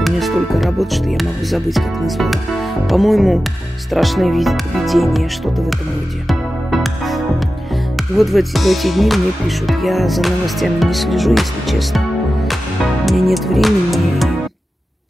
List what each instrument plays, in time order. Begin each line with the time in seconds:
Already playing: double bass F#1, synth keys A3 E4 A4
0.07 finger snap, kick
0.21 synth keys A3 E4 A4
0.50 double bass F#1
0.63 kick
0.91 double bass E1
1.20 finger snap, kick
1.35 double bass F#1
1.76 double bass F#1, synth keys A3 E4 F#4, kick
2.19 double bass F#1, synth keys A3 E4 F#4
2.33 finger snap, kick
2.48 synth keys A3 E4 F#4
2.76 double bass F#1
2.90 kick
3.18 double bass E1
3.46 finger snap, kick
3.61 double bass B1
4.03 double bass E1, synth keys B3 C#4 E4, kick
4.46 double bass E1, synth keys B3 C#4 E4
4.59 finger snap, kick
4.74 synth keys B3 C#4 E4
5.03 double bass E1
5.16 kick
5.44 double bass B1
5.73 finger snap, kick
5.88 double bass E1
6.29 double bass E1, synth keys B3 C#4 E4, kick
6.72 double bass E1, synth keys B3 C#4 E4
6.86 finger snap, kick
7.01 synth keys B3 C#4 D#4
7.29 double bass E1
7.42 kick
7.71 double bass B1
7.99 finger snap, kick
8.14 double bass E1
8.55 double bass C#2, ambient pad C#3 E3 G#3 D#5, synth keys C#4 D#4 E4, kick, crash
8.99 double bass C#2
9.12 kick, snare, clap
9.40 double bass G#1
9.69 synth keys C#4 D#4 E4, kick
9.97 double bass G#1
10.25 kick, snare, clap
10.40 double bass G#1
10.82 double bass C#2, ambient pad F#3 A3 F#4, synth keys A3 C#4 F#4, kick
11.25 double bass C#2
11.38 kick, snare, clap
11.67 double bass C#2
11.95 synth keys A3 C#4 F#4, kick
12.23 double bass C#2
12.52 kick, snare, clap
12.67 double bass F#2
12.80 double bass B1, ambient pad C#3 F#3 B3 D#4, synth keys B3 C#4 D#4
13.08 kick, closed hi-hat
13.37 closed hi-hat
13.52 double bass B1
13.65 kick, snare, clap, closed hi-hat
13.93 double bass F#2, closed hi-hat
14.21 synth keys B3 C#4 D#4, kick, closed hi-hat